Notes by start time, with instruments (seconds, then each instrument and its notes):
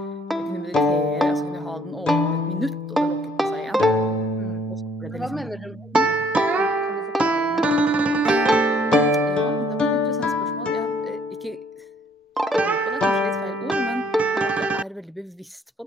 Already playing: koto G3, shamisen G4
0.30 shamisen E4
0.74 koto D3, shamisen D4
1.21 shamisen D4
1.74 shamisen C4
2.06 koto E3, shamisen D4
2.34 shamisen E4
2.96 shamisen D4
3.39 shamisen G4
3.74 shamisen C5
3.80 koto A2, shamisen A4
5.95 koto A4, shamisen A4
6.35 koto E4, shamisen G4
6.60 koto G4
7.15 shamisen G4
7.20 koto E4, shamisen E4
7.58 shamisen E4
7.63 shamisen D4, koto D4
7.71 koto D4
7.78 koto D4
7.87 koto D4
7.94 koto D4
7.99 koto D4
8.06 koto D4
8.15 koto D4
8.25 shamisen G4, koto A4
8.29 koto G4
8.45 shamisen A4, koto C5
8.52 koto A4
8.92 koto D3 D5, shamisen D5
9.36 koto A3
9.80 koto D4
10.03 shamisen D#5
10.22 koto E4
10.33 shamisen D5
10.66 koto A4, shamisen D#5
10.95 shamisen D5
12.37 shamisen A5 C6
12.43 shamisen G5
12.47 shamisen E5
12.52 shamisen A4 D5
12.58 koto A4
13.01 koto G3 G4, shamisen G4
13.70 shamisen G4, koto G4
14.14 shamisen A4
14.19 koto A4
14.37 shamisen G4, koto G4
14.49 koto G4
14.56 koto G4
14.62 koto G4
14.70 koto G4
14.78 koto G4